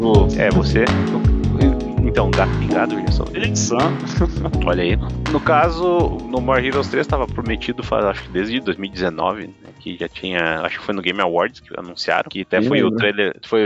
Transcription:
0.00 0.13 D#3 medium
0.00 0.13 F#3 medium
0.00 0.13 A3 medium
0.00 0.13 B3 medium
0.00 0.14 C#4 medium
0.00 0.17 D#4 medium
0.00 0.13 F#4 medium
0.00 0.16 F#4 medium
0.13 0.27 F#1 medium
0.13 1.60 E3 medium
0.13 1.53 A3 medium
0.13 1.59 A3 medium
0.13 1.54 C#4 medium
0.13 1.60 C#4 medium
0.13 1.54 E4 medium
0.13 2.68 F#4 medium
0.13 2.68 G#4 medium
0.13 1.55 G#4 medium
0.13 kick loud
0.13 closed hi-hat loud
0.33 closed hi-hat soft
0.51 0.76 C#2 medium
0.51 closed hi-hat medium
0.70 closed hi-hat soft
0.88 1.00 F#2 medium
0.88 clap loud
0.88 closed hi-hat medium
1.07 closed hi-hat soft
1.24 kick loud
1.24 closed hi-hat medium
1.44 1.55 F#1 loud
1.44 closed hi-hat soft
1.60 2.69 D#3 medium
1.60 2.69 F#3 medium
1.60 2.63 B3 medium
1.60 2.69 B3 medium
1.60 2.63 D#4 medium
1.60 2.64 F#4 medium
1.60 2.64 G#4 medium
1.60 kick loud
1.60 closed hi-hat medium
1.80 closed hi-hat soft
1.98 2.10 G#1 loud
1.98 kick medium
2.17 2.53 B1 medium
2.17 closed hi-hat soft
2.34 clap loud
2.34 closed hi-hat medium
2.53 2.65 G#1 loud
2.53 closed hi-hat soft
2.69 4.52 C#3 medium
2.69 4.52 E3 medium
2.69 4.52 G#3 medium
2.69 4.46 B3 medium
2.69 5.97 B3 medium
2.69 4.46 D#4 medium
2.69 4.47 E4 medium
2.69 4.47 G#4 loud
2.69 closed hi-hat medium
2.90 closed hi-hat soft
3.07 3.20 C#2 medium
3.07 kick loud
3.07 closed hi-hat medium
3.26 closed hi-hat soft
3.44 3.63 G#2 medium
3.44 closed hi-hat medium
3.63 muted fingered electric bass stroke soft
3.63 closed hi-hat soft
3.81 3.93 C#3 medium
3.81 clap loud
3.81 closed hi-hat medium
4.00 closed hi-hat soft
4.17 kick loud
4.17 closed hi-hat medium
4.36 4.48 C#2 medium
4.36 closed hi-hat soft
4.52 4.78 B1 loud
4.52 5.98 D#3 medium
4.52 5.98 F#3 medium
4.52 5.92 A3 medium
4.52 7.43 A3 medium
4.52 5.92 C#4 medium
4.52 5.93 D#4 medium
4.52 5.98 F#4 medium
4.52 5.94 F#4 medium
4.52 kick loud
4.52 closed hi-hat medium
4.73 closed hi-hat soft
4.90 5.35 B1 medium
4.90 kick loud
5.10 closed hi-hat soft
5.27 clap loud
5.27 closed hi-hat medium
5.46 5.57 B2 medium
5.46 closed hi-hat soft
5.63 kick medium
5.63 closed hi-hat medium
5.82 closed hi-hat soft
5.99 6.12 F#1 medium
5.99 7.45 E3 medium
5.99 7.39 A3 medium
5.99 7.39 C#4 medium
5.99 7.45 C#4 medium
5.99 7.40 E4 medium
5.99 8.53 F#4 medium
5.99 10.35 G#4 medium
5.99 7.40 G#4 medium
5.99 kick loud
5.99 closed hi-hat medium
6.19 closed hi-hat soft
6.37 6.61 C#2 medium
6.37 closed hi-hat medium
6.56 closed hi-hat soft
6.73 6.86 F#2 medium
6.73 clap loud
6.73 closed hi-hat medium
6.92 closed hi-hat soft
7.10 kick loud
7.10 closed hi-hat medium
7.29 7.40 F#1 medium
7.29 closed hi-hat soft
7.45 8.55 D#3 medium
7.45 8.55 F#3 medium
7.45 8.48 B3 medium
7.45 8.54 B3 medium
7.45 8.49 D#4 medium
7.45 8.49 F#4 medium
7.45 8.50 G#4 medium
7.45 kick loud
7.45 closed hi-hat medium
7.65 closed hi-hat soft
7.83 7.95 G#1 medium
7.83 kick medium
8.02 8.39 B1 medium
8.02 closed hi-hat soft
8.19 clap loud
8.19 closed hi-hat medium
8.39 8.50 G#1 medium
8.39 closed hi-hat soft
8.55 10.37 C#3 medium
8.55 10.37 E3 medium
8.55 10.31 B3 medium
8.55 11.82 B3 medium
8.55 10.32 D#4 medium
8.55 10.32 E4 medium
8.55 10.33 G#4 loud
8.55 closed hi-hat medium
8.75 closed hi-hat soft
8.93 9.05 C#2 medium
8.93 kick loud
8.93 closed hi-hat medium
9.12 closed hi-hat soft
9.29 9.48 G#2 medium
9.29 closed hi-hat medium
9.48 muted fingered electric bass stroke soft
9.48 closed hi-hat soft
9.66 9.78 C#3 medium
9.66 clap loud
9.66 closed hi-hat medium
9.85 closed hi-hat soft
10.02 kick loud
10.02 closed hi-hat medium
10.22 10.41 C#2 medium
10.22 closed hi-hat soft
10.38 10.51 B2 medium
10.38 11.84 F#3 medium
10.38 11.78 A3 medium
10.38 11.84 A3 medium
10.38 11.78 C#4 medium
10.38 11.79 D#4 medium
10.38 11.79 F#4 medium
10.38 kick loud
10.38 closed hi-hat medium
10.58 closed hi-hat soft
10.76 kick loud
10.95 muted fingered electric bass stroke soft
10.95 closed hi-hat soft
11.12 11.24 D#2 medium
11.12 clap loud
11.12 closed hi-hat medium
11.32 closed hi-hat soft
11.49 kick medium
11.49 closed hi-hat medium
11.68 closed hi-hat soft

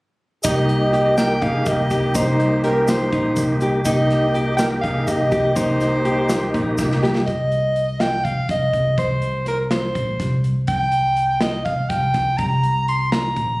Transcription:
0.43 1.38 C2 medium
0.43 3.82 A#3 medium
0.43 0.84 D#4 medium
0.43 3.82 D#4 medium
0.43 1.14 G4 medium
0.43 3.82 G4 medium
0.43 1.13 D#5 loud
0.43 kick medium
0.43 closed hi-hat medium
0.43 shaker medium
0.69 closed hi-hat medium
0.93 1.33 G4 medium
0.93 closed hi-hat medium
1.17 1.44 A#4 medium
1.17 1.44 G5 loud
1.17 snare medium
1.17 closed hi-hat medium
1.17 shaker soft
1.42 1.53 C2 medium
1.42 1.82 D#4 medium
1.42 1.69 G#4 medium
1.42 1.70 F5 medium
1.42 kick medium
1.42 closed hi-hat medium
1.66 1.89 C2 medium
1.66 2.18 G4 medium
1.66 2.17 D#5 medium
1.66 kick loud
1.66 closed hi-hat medium
1.66 shaker soft
1.90 2.13 C2 medium
1.90 2.11 G4 medium
1.90 kick medium
1.90 closed hi-hat medium
1.90 shaker soft
2.15 3.09 C2 medium
2.15 2.54 D#4 medium
2.15 2.64 D#4 medium
2.15 2.64 C5 medium
2.15 kick loud
2.15 closed hi-hat medium
2.15 shaker medium
2.40 closed hi-hat medium
2.64 2.87 C#4 medium
2.64 3.03 G4 medium
2.64 2.87 A#4 medium
2.64 snare soft
2.64 closed hi-hat medium
2.88 3.58 D#4 medium
2.88 3.58 C5 medium
2.88 snare medium
2.88 closed hi-hat medium
2.88 shaker soft
3.12 3.35 A#1 medium
3.12 3.52 D#4 medium
3.12 kick medium
3.12 closed hi-hat soft
3.36 3.82 C2 medium
3.36 kick loud
3.36 closed hi-hat medium
3.36 shaker soft
3.61 3.82 G4 medium
3.61 closed hi-hat medium
3.61 shaker soft
3.85 4.79 C2 medium
3.85 7.23 A#3 medium
3.85 7.22 D#4 medium
3.85 4.26 D#4 medium
3.85 4.54 G4 medium
3.85 7.23 G4 medium
3.85 4.54 D#5 medium
3.85 kick loud
3.85 closed hi-hat medium
3.85 shaker medium
4.10 snare soft
4.10 closed hi-hat medium
4.34 4.74 G4 medium
4.34 closed hi-hat medium
4.57 4.70 A#4 medium
4.57 4.68 G5 loud
4.57 snare loud
4.57 closed hi-hat medium
4.57 shaker soft
4.81 4.95 C2 medium
4.81 5.23 D#4 medium
4.81 5.09 G#4 medium
4.81 5.08 F5 medium
4.81 kick medium
4.81 closed hi-hat medium
5.07 5.30 C2 medium
5.07 5.59 G4 medium
5.07 5.58 D#5 loud
5.07 kick loud
5.07 closed hi-hat medium
5.07 shaker soft
5.32 5.54 C2 medium
5.32 5.52 G4 medium
5.32 kick medium
5.32 closed hi-hat medium
5.32 shaker soft
5.56 6.50 C2 medium
5.56 5.96 D#4 medium
5.56 6.79 D#4 medium
5.56 6.78 C5 medium
5.56 kick medium
5.56 closed hi-hat medium
5.56 shaker medium
5.80 snare soft
5.80 closed hi-hat medium
5.80 shaker soft
6.05 6.45 G4 medium
6.05 closed hi-hat medium
6.29 snare loud
6.29 closed hi-hat medium
6.29 shaker soft
6.54 6.76 A#1 medium
6.54 6.94 D#4 medium
6.54 kick medium
6.54 closed hi-hat medium
6.78 7.23 C2 medium
6.78 kick loud
6.78 snare medium
6.78 shaker soft
6.91 snare medium
7.03 7.23 G4 medium
7.03 snare medium
7.15 snare medium
7.27 8.21 C2 medium
7.27 8.02 D#5 medium
7.27 kick medium
7.27 closed hi-hat medium
7.52 closed hi-hat soft
7.76 closed hi-hat medium
8.00 8.26 G5 medium
8.00 snare medium
8.00 closed hi-hat medium
8.24 8.36 C2 medium
8.24 8.49 F5 medium
8.24 kick medium
8.24 closed hi-hat soft
8.49 8.71 C2 medium
8.49 8.95 D#5 medium
8.49 kick medium
8.49 closed hi-hat medium
8.73 8.95 C2 medium
8.73 kick medium
8.73 closed hi-hat soft
8.98 9.91 C2 medium
8.98 9.44 C5 medium
8.98 kick medium
8.98 closed hi-hat medium
9.22 closed hi-hat medium
9.46 9.59 A#4 medium
9.46 snare soft
9.46 closed hi-hat medium
9.71 10.40 C5 medium
9.71 snare medium
9.71 closed hi-hat medium
9.95 10.17 A#1 medium
9.95 kick medium
9.95 closed hi-hat medium
10.20 10.64 C2 medium
10.20 kick medium
10.20 snare soft
10.20 closed hi-hat medium
10.44 closed hi-hat soft
10.67 11.62 C2 medium
10.67 11.37 G5 medium
10.67 kick medium
10.67 closed hi-hat medium
10.92 closed hi-hat medium
11.17 closed hi-hat medium
11.41 11.64 D#5 medium
11.41 snare medium
11.41 closed hi-hat medium
11.65 11.77 C2 medium
11.65 11.91 F5 medium
11.65 kick medium
11.65 closed hi-hat soft
11.89 12.12 C2 medium
11.89 12.39 G5 medium
11.89 kick medium
11.89 closed hi-hat medium
12.14 12.37 C2 medium
12.14 kick medium
12.14 snare soft
12.14 closed hi-hat soft
12.37 13.32 C2 medium
12.37 12.87 A#5 medium
12.37 kick medium
12.37 closed hi-hat medium
12.63 closed hi-hat soft
12.88 13.11 C6 medium
12.88 closed hi-hat medium
13.12 13.60 A#5 medium
13.12 snare medium
13.12 closed hi-hat medium
13.36 13.58 A#1 medium
13.36 kick medium
13.36 closed hi-hat medium

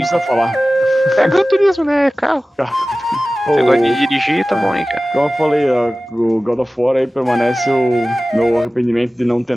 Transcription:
0.00 0.28 F5 medium
0.27 0.56 G5 medium
0.54 1.60 C5 medium
2.71 2.87 C6 medium
2.87 2.93 A#5 medium
2.92 2.96 G#5 medium
2.92 3.01 A#5 medium
3.02 3.16 A#5 medium
3.14 3.27 C6 medium
3.26 3.38 A#5 medium
3.36 3.50 G#5 medium
3.48 3.63 G5 medium
3.62 3.81 F5 medium
3.79 4.11 G5 medium
4.11 4.38 G5 medium
4.37 4.53 G#5 medium
4.52 4.89 G5 medium
4.87 6.03 F5 medium
7.26 7.37 G#5 medium
7.36 7.60 G5 medium
7.58 7.88 F5 medium
7.91 8.06 F5 medium
8.05 8.20 G5 medium
8.19 8.32 F5 medium
8.30 8.43 D#5 medium
8.42 8.52 F5 medium
8.53 8.65 D#5 medium

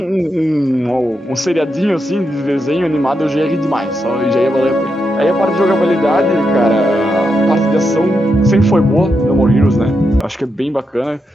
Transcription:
0.13 10.21 G#3 medium
0.13 8.34 C#4 medium
0.13 8.34 C#5 medium
0.18 10.21 C#4 medium
0.18 10.21 E4 medium
0.37 10.21 B4 medium
0.37 9.37 C#5 medium
8.33 8.43 C#2 medium
8.33 10.21 F#4 medium
8.33 10.21 F#5 medium
8.46 8.56 C#3 loud
8.59 8.69 G#2 loud
8.72 8.83 C#3 medium
8.85 8.90 C#3 medium
8.98 9.07 E3 medium
9.09 9.16 C#2 medium
9.09 10.21 E5 medium
9.24 9.33 C#3 medium
9.36 9.46 C#2 medium
9.49 9.58 C#3 loud
9.62 9.71 G#2 loud
9.75 9.86 C#3 medium
9.87 9.93 C#3 medium
10.00 10.10 E3 medium
10.13 10.19 C#2 medium

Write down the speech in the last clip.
um, um, um, seriadinho assim de desenho animado, eu já ia rir demais, só já ia valer a pena. Aí a parte de jogabilidade, cara, a parte de ação sempre foi boa, No More Heroes, né? Acho que é bem bacana.